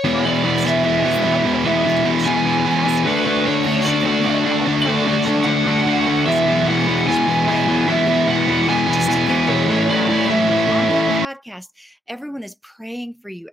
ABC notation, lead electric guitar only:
X:1
M:4/4
L:1/8
Q:1/4=149
K:Emix
V:1 name="Lead electric guitar"
c d2 e4 z | e2 z g4 B- | B c2 d4 z | d2 z f4 e- |
e f2 g4 e- | e f2 g4 c- | c d2 e4- e |]